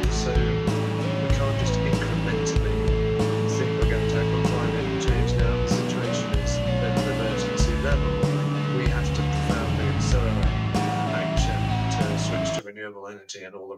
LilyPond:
<<
  \new Staff \with { instrumentName = "Soft synth lead" } { \time 4/4 \key a \mixolydian \tempo 4 = 95 a'4. cis''8 cis''8 b'4 a'8~ | a'2.~ a'8 g'8 | b'4. d''8 d''8 cis''4 b'8~ | b'2.~ b'8 r8 |
r4 fis''8 e''8 g''8 fis''8 e''8 e''8 | }
  \new Staff \with { instrumentName = "Overdriven electric guitar" } { \time 4/4 \key a \mixolydian a,8 g8 e8 g8 cis'8 e'8 cis'8 g8 | a,8 g8 e8 g8 cis'8 e'8 cis'8 g8 | b,8 a8 fis8 a8 d'8 fis'8 d'8 a8 | d8 a8 d8 a8 cis'8 fis'8 cis'8 a8 |
a,8 g8 e8 g8 cis'8 e'8 cis'8 g8 | }
  \new Staff \with { instrumentName = "Distorted electric guitar" } { \clef bass \time 4/4 \key a \mixolydian a,8 e8 e8 cis'8 e'8 cis'8 e8 cis'8 | a,8 e8 e8 cis'8 e'8 cis'8 e8 cis'8 | b,8 fis8 b,8 a8 d'8 a8 b,8 a8 | d8 fis8 d8 a8 cis'8 a8 d8 a8 |
a,8 e8 e8 cis'8 e'8 cis'8 e8 cis'8 | }
  \new Staff \with { instrumentName = "Picked electric bass" } { \clef bass \time 4/4 \key a \mixolydian a,,4 a,4 a,,8 a,,4. | a,,4 a,4 a,,8 a,,4. | b,,4 b,4 b,,8 b,,4. | d,4 d4 d,8 d,8 d,16 e,,16 fis,,16 a,,16 |
a,,4 a,4 a,,8 a,,4. | }
  \new DrumStaff \with { instrumentName = "Drums" } \drummode { \time 4/4 <cymc bd>8 bd8 <hho sn>8 sn8 <hho bd>4 <hho sn>4 | <hho bd>8 bd8 <hho sn>4 <hho bd>4 <hho sn>4 | <hho bd>8 bd8 <hho sn>8 sn8 <hho bd>4 <hho sn>4 | <hho bd>8 bd8 <hho sn>4 <hho bd>8. sn16 <hho sn>4 |
<hho bd>8 bd8 <hho sn>4 <hho bd>4 <hho sn>4 | }
>>